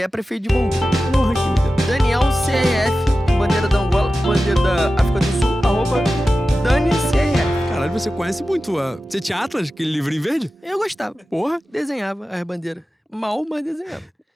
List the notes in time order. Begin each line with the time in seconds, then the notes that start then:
0.48 F1 G3 C4 G4 A4, kick, closed hi-hat
0.71 F1, snare, closed hi-hat
0.81 F3 G3 C4 G4 A4
0.92 F1, snare, closed hi-hat
1.02 C4 G4 A4
1.14 F1 C5, kick, closed hi-hat
1.34 F1 G3 C4 G4 A4, closed hi-hat
1.55 F1 G3 C4 G4 A4, kick, closed hi-hat
1.78 F1, snare, closed hi-hat
1.88 C4 G4 A4
2.00 G1 A4, kick, closed hi-hat
2.20 F1 G3 C4 G4 A4, kick, closed hi-hat
2.43 F1, closed hi-hat
2.53 F3 G3 C4 F4 G4 A4
2.64 F1 G4, snare, closed hi-hat
2.73 C4 G4 A4
2.86 F1 A4, closed hi-hat
3.06 F1 G3 C4 G4 A4, kick, closed hi-hat
3.26 F1 G3 C4 F4 G4 A4, kick, closed hi-hat
3.50 F1 A4, snare, closed hi-hat
3.59 C4 G4 A4
3.71 A#1 G4, kick, closed hi-hat
3.91 C2 C3 G3 A#3 F4 G4, kick, closed hi-hat
4.14 C2, snare, closed hi-hat
4.24 C3 G3 A#3 F4 A4
4.35 C2, snare, closed hi-hat
4.44 G3 A#3 F4
4.56 C2 C5, kick, closed hi-hat
4.77 C2 C3 G3 A#3 F4 G4, closed hi-hat
4.98 C2 C3 G3 A#3 F4, kick, closed hi-hat
5.21 C2, snare, closed hi-hat
5.31 G3 A#3 F4
5.42 A1 A4, kick, closed hi-hat
5.63 A#1 D3 F3 C4 D4 G4, kick, closed hi-hat
5.85 A#1, closed hi-hat
5.95 A#2 D3 F3 C4 D4 F4
6.06 A#1 G4, snare, closed hi-hat
6.17 F3 C4 D4
6.27 A#1 A4, kick, closed hi-hat
6.48 A#1 D3 F3 C4 D4, kick, closed hi-hat
6.70 A#1 D3 F3 C4 D4 F4, kick, closed hi-hat
6.91 A#1 A4, snare, closed hi-hat
7.03 F3 C4 D4
7.13 G1 G4, kick, open hi-hat
7.33 F1 F3 G3 F4, snare, floor tom, china
7.38 C4 F4
7.42 A4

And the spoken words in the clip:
é prefeito de Bangu. Porra, que me deram. Daniel CRF, bandeira da Angola, bandeira da África do Sul, arroba Dani CRF. Caralho, você conhece muito. A... Você tinha Atlas, aquele livrinho verde? Eu gostava. Porra. Desenhava as bandeiras. Mal, mas desenhava.